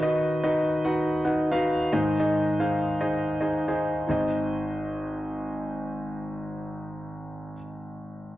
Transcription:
Already playing: D#3 D#4 F#4 B4 D#5
0.02 D#4 F#4 B4 D#5
0.43 D#4 F#4 B4 D#5
0.84 D#4 F#4 B4 F#5
1.25 D#4 F#4 B4 F#5
1.52 D#4 F#4 B4 F5
1.92 G#2 D#3 D#4 G#4 C5 D#5
2.20 D#4 G#4 C5 D#5
2.60 D#4 G#4 C5 F5
3.01 D#4 G#4 C5 D#5
3.41 D#4 G#4 C5 D#5
3.68 D#4 G#4 C5 D#5
4.07 G#1 D#4 G#4 C5 D#5

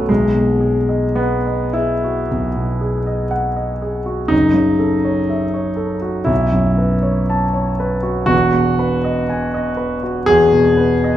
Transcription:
Already playing: B1 F#2 A3 B3 C#4 F#4 A4 C#5 E5
0.09 B1 G#3
0.34 B2
0.60 G#4
0.89 D#5
1.16 B3 F#5
1.47 D#5
1.73 E4 G#4
2.04 F#4
2.31 B1
2.57 B2
2.81 G#4
3.07 D#5
3.31 F#5
3.56 D#5
3.82 G#4
4.06 F#4
4.28 F#1 F#2 D#4
4.54 C#3
4.79 A4
5.04 C#5
5.30 E5
5.54 C#5
5.76 A4
6.02 F#4
6.25 B1 E4
6.52 F#2
6.78 B4
7.03 C#5
7.30 A5
7.54 C#5
7.80 B4
8.03 F#4
8.26 E1 E2 F#4
8.54 B2
8.79 B4
9.04 D#5
9.29 G#5
9.54 D#5
9.77 B4
10.03 F#4
10.26 E2 G#4
10.53 B2
10.77 B4
11.04 D#5

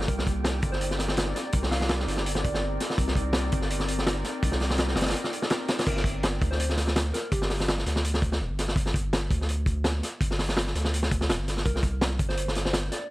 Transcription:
Already playing: G4 G5
0.01 snare
0.08 C2 C4 D#4 A#4 D5, kick, closed hi-hat
0.18 A#4, snare
0.27 kick, closed hi-hat
0.44 snare, closed hi-hat
0.62 G1, kick, closed hi-hat
0.72 C5, snare
0.81 closed hi-hat
0.91 snare
0.99 snare, closed hi-hat
1.08 C5, snare
1.17 snare, closed hi-hat
1.35 D5, snare, closed hi-hat
1.45 D5
1.52 C2 C4 D#4 A#4 D5, kick, closed hi-hat
1.63 snare
1.71 F5, snare, open hi-hat
1.81 snare
1.89 snare, closed hi-hat
2.00 snare
2.07 G1, snare, closed hi-hat
2.17 snare
2.26 closed hi-hat
2.35 snare
2.44 D5, kick, closed hi-hat
2.54 snare
2.80 snare, closed hi-hat
2.90 snare
2.98 C2 C4 D#4 A#4 D5, kick, closed hi-hat
3.08 snare
3.15 kick, closed hi-hat
3.33 snare, closed hi-hat
3.52 G1, kick, closed hi-hat
3.61 snare
3.70 closed hi-hat
3.80 snare
3.88 closed hi-hat
3.98 snare
4.07 snare, closed hi-hat
4.24 snare, closed hi-hat
4.42 C2 C4 D#4 A#4 D5, kick, closed hi-hat
4.52 snare
4.60 snare, open hi-hat
4.70 snare
4.78 snare, closed hi-hat
4.88 snare
4.95 G1, snare, closed hi-hat
5.01 snare, closed hi-hat
5.06 snare, closed hi-hat
5.09 snare, closed hi-hat
5.15 closed hi-hat
5.24 snare
5.33 closed hi-hat
5.42 snare
5.50 snare, closed hi-hat
5.68 snare, closed hi-hat
5.79 snare, closed hi-hat
5.86 G1 A#4, kick, closed hi-hat, crash
5.96 A#4, snare
6.04 kick, closed hi-hat
6.23 snare, closed hi-hat
6.42 D2, kick, closed hi-hat
6.51 C5, snare
6.60 closed hi-hat
6.69 snare
6.77 snare, closed hi-hat
6.87 snare
6.96 snare, closed hi-hat
7.14 A#4, snare, closed hi-hat
7.32 G1 G4, kick, closed hi-hat
7.42 snare
7.49 snare, open hi-hat
7.60 snare
7.68 snare, closed hi-hat
7.78 snare
7.86 D2, snare, closed hi-hat
7.96 snare
8.04 closed hi-hat
8.14 snare
8.22 kick, closed hi-hat
8.32 snare
8.40 D1
8.50 G1
8.59 snare, closed hi-hat
8.68 snare
8.76 G1, kick, closed hi-hat
8.86 snare
8.94 kick, closed hi-hat
9.13 snare, closed hi-hat
9.30 D2, kick, closed hi-hat
9.41 snare
9.49 closed hi-hat
9.66 kick, closed hi-hat
9.84 snare, closed hi-hat
10.03 snare, closed hi-hat
10.21 G1, kick, closed hi-hat
10.31 snare
10.39 snare, open hi-hat
10.49 snare
10.57 snare, closed hi-hat
10.66 snare
10.75 D2, snare, closed hi-hat
10.84 snare
10.94 closed hi-hat
11.03 snare
11.11 kick, closed hi-hat
11.21 snare
11.29 D1, snare, closed hi-hat
11.39 G1
11.48 snare, closed hi-hat
11.57 snare
11.65 C2 A#4, kick, closed hi-hat
11.75 A#4, snare
11.83 kick, closed hi-hat
12.01 snare, closed hi-hat
12.19 G1, kick, closed hi-hat
12.29 C5, snare
12.37 closed hi-hat
12.48 snare
12.55 snare, closed hi-hat
12.65 C5, snare
12.73 snare, closed hi-hat
12.92 D5, snare, closed hi-hat
13.01 D5

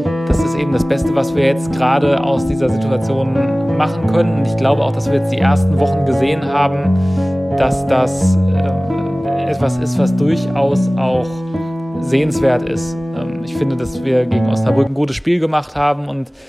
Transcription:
0.05 E3
0.39 E4
0.71 C4
1.05 E4
1.36 E3
1.70 C4
2.03 E4
2.36 C4
2.68 A2
3.02 E3
3.35 C#4
3.68 E3
4.03 A2
4.37 C#4
4.70 E3
5.06 C#4
5.40 F#2
5.77 C#3
6.13 C#4
6.46 C#3
6.83 F#2
7.17 C#4
7.51 C#3
7.87 C#4
8.21 F#2
8.54 C#3
8.90 E4
9.24 C#3
9.60 B2
9.95 F#3
10.31 D4
10.70 F#3
11.14 E3
11.54 E4
11.94 B3
12.35 E4
12.75 E3
13.15 B3
13.55 E4
13.94 B3
14.31 A2
14.67 C#4

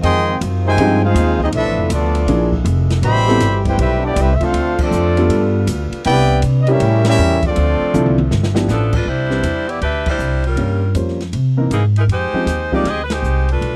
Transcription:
Already playing: C4
0.01 F2 D#3 F3 G#3 C4 F4 G#4 D#5 G5 C6, ride
0.41 F#2, hi-hat pedal, ride
0.64 C3 D#3 G#3 D#4 C5 G5 G#5
0.77 G2 F3 G#3 C4 D#4 G4, ride
1.03 G#3 C4 D#4 F4 G#4 C5 F5
1.14 D#2, hi-hat pedal, ride
1.40 G#3 C4 D#4 G4 G#4 D#5, kick
1.52 B1 D3 F3 A3 B3 D4 E4 A4 B4 E5, ride
1.65 A1
1.78 F1
1.90 D2 F3 A3 B3 D4 F4 A4 D5, hi-hat pedal, ride
2.15 ride
2.25 A#1 F3 G#3 A#3 D4 E4, ride
2.29 G#4
2.52 kick
2.65 F1, hi-hat pedal, ride
2.90 snare, ride
3.01 A1 B2 E3 G3 A3 G4 C5 E5 B5, ride
3.16 snare
3.28 G3 B3 C4 E4 A4, snare
3.39 G1, snare, hi-hat pedal, ride
3.65 C4 E4 G4 B4 C5 G5, kick, ride
3.77 B1 G3 C4 E4 G4 B4 E5, ride
4.00 D4
4.05 B3 E4 G4 D5
4.13 C2 G3 C4 E4, hi-hat pedal, ride
4.19 C4 G4 B4 E5
4.34 E5
4.39 A3 C4 F4, muted upright bass stroke, kick, ride
4.43 D4 A4 C5 F5
4.53 D2 D3 C4 F4, ride
4.78 F3 A3 D4 F4 A4 D5, kick, crash
4.83 C4
4.91 F2, hi-hat pedal
5.17 G3 B3 D4 F4 A4, ride
5.28 G2 G3 B3, ride
5.67 D2, hi-hat pedal, ride
5.92 muted upright bass stroke, ride
6.04 C2 C3 E3 B3 D4 E4 G4 B4 D5 G5, ride
6.42 C3, hi-hat pedal, ride
6.61 D#5
6.67 G3 C#4 E4 G4 A#4, ride
6.71 C#4 G4 A#4 E5
6.79 A2 C#3 A3 A#3 G4, ride
7.05 G3 C#4 E4 G4 A#4 E5, snare, ride
7.18 E2, hi-hat pedal
7.43 F3 A3 C4 D4 F4 D5, kick, ride
7.47 A4
7.55 D2 D3 F3 C4, ride
7.81 muted upright bass stroke
7.94 C2 F3 C4 D4 E4 A4, hi-hat pedal, mid tom
8.06 mid tom
8.18 mid tom
8.31 G1 E3 B3, snare
8.43 snare
8.54 F3 B3 D4 E4 G4, snare
8.68 A1 F3 B3 D4 A4, snare, hi-hat pedal
8.93 A3 D4 F4 B4, kick, crash
9.05 C2 G3 D4 E4 C5
9.29 G3 C4 D4 E4 B4, snare
9.42 E2, hi-hat pedal, ride
9.68 B3 E4 G4 D5, ride
9.81 D2 D4 G4 B4 E5, ride
10.06 G3 D4 E4 C5, kick, crash
10.19 C2, hi-hat pedal
10.44 G3 C#4 F4 A#4, ride
10.56 G2 G3 A#3 C#4 F4 A#4, ride
10.95 F2 G3 A#3 C#4 F4 C5, hi-hat pedal, ride
11.08 snare
11.20 snare, ride
11.33 C3, ride
11.57 E3 A#3 C4 D#4 A#4
11.71 G#2 E3 A#3 D#4 G#4, hi-hat pedal, ride
11.96 G#3 D#4 E4 A#4, ride
12.07 F2, ride
12.12 G#3 D#4 G4 C5
12.33 F3 G#3 C4 D#4 G4, muted upright bass stroke
12.46 D#2, snare, hi-hat pedal, ride
12.72 F3 G#3 A#3 C4 D#4 G4 D5, kick
12.84 D2 G4, snare, ride
12.88 C4 G#4 D#5
13.03 B4
13.10 G#3 D#4 G4 C5, snare, ride
13.22 C2, hi-hat pedal
13.49 A3 D4 F4 B4, ride
13.61 B1, ride

